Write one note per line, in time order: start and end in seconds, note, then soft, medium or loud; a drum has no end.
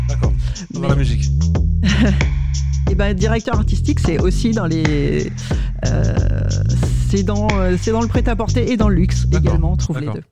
0.00 0.50 B1 medium
0.09 shaker soft
0.23 kick loud
0.23 shaker soft
0.56 shaker medium
0.74 shaker soft
0.89 1.41 C#2 loud
0.89 kick loud
0.89 shaker soft
1.23 shaker medium
1.41 1.88 E2 medium
1.41 shaker soft
1.55 kick loud
1.55 shaker soft
1.88 3.13 C#2 medium
1.88 shaker medium
2.07 shaker soft
2.21 finger snap medium
2.21 kick loud
2.21 shaker soft
2.54 shaker medium
2.73 shaker soft
2.87 kick loud
2.87 shaker soft
3.20 3.33 C#2 medium
3.20 shaker medium
3.39 shaker soft
3.53 4.04 E1 loud
3.53 kick loud
3.53 shaker soft
3.87 shaker medium
4.04 4.52 G1 medium
4.04 shaker soft
4.19 kick loud
4.19 shaker soft
4.52 5.77 E1 medium
4.52 shaker medium
4.71 shaker soft
4.85 finger snap medium
4.85 kick loud
4.85 shaker soft
5.19 shaker medium
5.38 shaker soft
5.51 kick loud
5.51 shaker soft
5.83 6.08 A1 medium
5.83 shaker medium
6.04 shaker soft
6.17 6.69 G1 medium
6.17 kick loud
6.17 shaker soft
6.51 shaker medium
6.69 7.16 B1 medium
6.69 shaker soft
6.83 kick medium
6.83 shaker soft
7.16 8.41 G1 medium
7.16 shaker medium
7.35 shaker soft
7.49 finger snap medium
7.49 kick loud
7.49 shaker soft
7.83 shaker medium
8.01 shaker soft
8.15 kick loud
8.15 shaker soft
8.48 8.61 G1 medium
8.48 shaker medium
8.67 shaker soft
8.81 9.32 B1 loud
8.81 kick medium
8.81 shaker soft
9.15 shaker medium
9.32 9.79 D2 medium
9.32 shaker soft
9.47 kick medium
9.47 shaker soft
9.79 9.87 B1 medium
9.79 shaker medium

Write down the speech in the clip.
D'accord. Dans Mais- la musique. Eh ben, directeur artistique, c'est aussi dans les, c'est dans, c'est dans le prêt-à-porter et dans le luxe également. On trouve les deux.